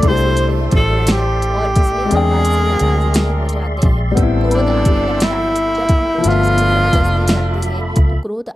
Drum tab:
HH |xxxxxx|xxxxxx|xxxxxx|xxxxxx|
SD |---o--|---o--|---o--|---o--|
BD |o-o--o|-----o|o-o--o|--o--o|